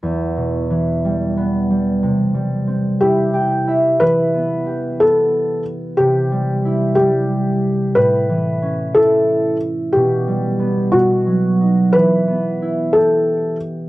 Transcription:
<<
  \new Staff \with { instrumentName = "Felt piano" } { \time 6/8 \key e \minor \tempo 4. = 60 r2. | r4. g'4. | b'4. a'4 r8 | g'4. g'4. |
b'4. a'4 r8 | g'4. fis'4. | b'4. a'4 r8 | }
  \new Staff \with { instrumentName = "Harp" } { \time 6/8 \key e \minor e,8 b,8 e8 g8 b8 g8 | c8 g8 c'8 e'8 <g' g''>8 <e' e''>8 | e8 b8 g'8 b4. | c8 g8 e'8 g4. |
a,8 e8 cis'8 e'4. | b,8 g8 b8 b,8 fis8 dis'8 | e8 b8 e'8 g'4. | }
>>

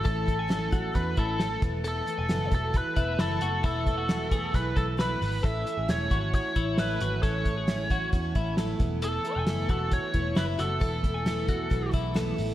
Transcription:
<<
  \new Staff \with { instrumentName = "Lead electric guitar" } { \time 4/4 \key a \major \tempo 4 = 134 a'2 b'8 a'4 r8 | a'4. a'8 b'4 a'4 | a'2 b'8 a'8 b'4 | e''4 cis''4 cis''4 b'4 |
cis''2 r2 | a'4. a'8 cis''4 b'8 a'8~ | a'2~ a'8 r4. | }
  \new Staff \with { instrumentName = "Clean electric guitar" } { \time 4/4 \key a \major a'8. gis''8. fis'4 e'8 a'4 | a'8. gis''8. fis'4 e'8 e'8 fis'8 | e'8. fis'8. gis'4 a'8 b'4 | a'8. gis'8. fis'4 e'8 e'8 fis'8 |
a'8. gis'8. fis'4 e'8 a'4 | a'8. gis''8. fis'4 e'8 e'8 fis'8 | a'8. gis''8. fis'4 e'8 a'4 | }
  \new Staff \with { instrumentName = "Twelve-string acoustic guitar" } { \time 4/4 \key a \major <a, e a cis' e'>8 <a cis' e'>8 <a, e a cis' e'>8 <a cis' e'>8 <e a cis' e'>8 <a cis' e'>8 <a, e a cis' e'>8 <e a b e'>8 | <e, b, e a b e'>8 <e a b e'>8 <e, b, e a b e'>8 <e a b e'>8 <e a b e'>8 <e a b e'>8 <e, b, e a b e'>8 <e a b e'>8 | <e, b, e a b e'>8 <e a b e'>8 <e, b, e a b e'>8 <e a b e'>8 <e a b e'>8 <e a b e'>8 <e, b, e a b e'>8 <e a b e'>8 | <a, e a cis' e'>8 <a cis' e'>8 <a, e a cis' e'>8 <a cis' e'>8 <e a cis' e'>8 <a cis' e'>8 <a, e a cis' e'>8 <a cis' e'>8 |
<a, e a cis' e'>8 <a cis' e'>8 <a, e a cis' e'>8 <a cis' e'>8 <e a cis' e'>8 <a cis' e'>8 <a, e a cis' e'>8 <e a b e'>8 | <e, b, e a b e'>8 <e a b e'>8 <e, b, e a b e'>8 <e a b e'>8 <e a b e'>8 <e a b e'>8 <e, b, e a b e'>8 <e a b e'>8 | <e, b, e a b e'>8 <e a b e'>8 <e, b, e a b e'>8 <e a b e'>8 <e a b e'>8 <e a b e'>8 <e, b, e a b e'>8 <e a b e'>8 | }
  \new Staff \with { instrumentName = "Picked electric bass" } { \clef bass \time 4/4 \key a \major a,,2 e,8 a,,4 e,,8~ | e,,8 r16 e,,16 fis,,8 e,,8. r16 e,,8 fis,,8 fis,,8 | e,,2 b,,8 b,,4 gis,,8 | a,,8 r16 a,,16 e,,8 gis,,8. r16 a,,8 a,,8 gis,,8 |
a,,2 e,8 a,,4 e,,8~ | e,,8 r16 e,,16 fis,,8 e,,8. r16 e,,8 fis,,8 fis,,8 | e,,2 b,,8 b,,4 a,,8 | }
  \new DrumStaff \with { instrumentName = "Drums" } \drummode { \time 4/4 <hh bd>8 <hh bd>8 <hh sn>8 <hh bd>8 <hh bd>8 <hh bd>8 <hh sn>8 <hh bd>8 | hh8 hh8 <hh sn>8 <hh bd>8 <hh bd>8 <hh bd>8 <hh sn>8 hh8 | <hh bd>8 <hh bd>8 <hh sn>8 <hh bd>8 <hh bd>8 <hh bd>8 <hh sn>8 hho8 | <hh bd>8 hh8 <hh sn>8 <hh bd>8 <hh bd>8 <hh bd>8 <hh sn>8 hh8 |
<hh bd>8 <hh bd>8 <hh sn>8 <hh bd>8 <hh bd>8 <hh bd>8 <hh sn>8 <hh bd>8 | hh8 hh8 <hh sn>8 <hh bd>8 <hh bd>8 <hh bd>8 <hh sn>8 hh8 | <hh bd>8 <hh bd>8 <hh sn>8 <hh bd>8 <hh bd>8 <hh bd>8 <hh sn>8 hho8 | }
>>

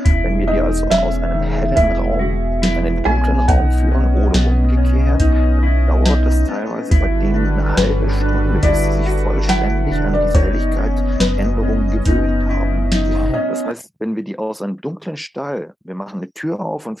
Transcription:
<<
  \new Staff \with { instrumentName = "Felt piano" } { \time 4/4 \key b \major \tempo 4 = 70 r8 dis''8 e''4 e''4 r8 gis''8 | fis''2.~ fis''8 r8 | r4 b'4 d''4 fis''8. d''16 | cis''4 b'4. r4 dis''8 | }
  \new Staff \with { instrumentName = "Clean electric guitar" } { \time 4/4 \key b \major e'8 dis'8 cis'8 dis8 e'8 fis'8 e'8 cis'8 | dis'8 cis'8 b8 cis'8 dis'8 e'8 dis'8 b8 | e'8 d'8 cis'8 d'8 e'8 fis'8 e'8 d'8 | dis'8 cis'8 b8 cis'8 dis'8 e'8 dis'8 cis'8 | }
  \new Staff \with { instrumentName = "Analog synth pad" } { \time 4/4 \key b \major <gis b gis'>1 | <cis' dis''>1 | <d g fis' a' b'>1 | <b cis' dis''>1 | }
  \new Staff \with { instrumentName = "Analog synth bass" } { \clef bass \time 4/4 \key b \major e,,4 e,,4 e,,4. ais,,8 | b,,4 b,,4 b,,4. r8 | g,,4 g,,4 g,,4. e,,8 | fis,,4 fis,,4 fis,,4. r8 | }
  \new DrumStaff \with { instrumentName = "Drums" } \drummode { \time 4/4 <hh bd>4 <hh sn>4 <hh bd>4 <hh sn>4 | <hh bd>4 <hh sn>4 <hh bd>4 <hh sn>4 | <hh bd>4 <hh sn>4 <hh bd>4 <hh sn>4 | <hh bd>4 <hh sn>4 <hh bd>4 <hh sn>4 | }
>>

